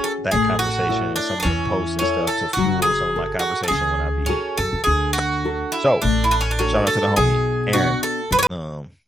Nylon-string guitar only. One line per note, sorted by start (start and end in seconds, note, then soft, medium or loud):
0.00 0.23 C#4 soft
0.00 0.23 F#4 soft
0.00 0.23 G#4 soft
0.32 0.87 A3 medium
0.89 1.34 E4 soft
0.89 1.34 A4 soft
0.89 1.34 C#5 soft
1.45 1.99 E3 medium
2.01 2.46 E4 soft
2.01 2.46 A4 soft
2.01 2.47 C#5 soft
2.58 3.13 F#3 medium
3.16 3.60 F#4 soft
3.16 3.60 G#4 soft
3.16 3.61 A4 soft
3.70 4.27 C#3 medium
4.29 4.75 F#4 soft
4.29 4.75 G#4 soft
4.29 4.75 A4 soft
4.87 5.43 D3 medium
5.44 5.91 D4 soft
5.44 5.91 F#4 soft
5.44 5.91 A4 soft
6.02 6.59 A3 medium
6.59 7.06 D4 soft
6.59 7.06 F#4 soft
6.59 7.06 A4 soft
7.17 7.73 B2 medium
7.74 8.20 B3 soft
7.74 8.20 D4 soft
7.74 8.20 F#4 soft
8.31 8.47 F#3 medium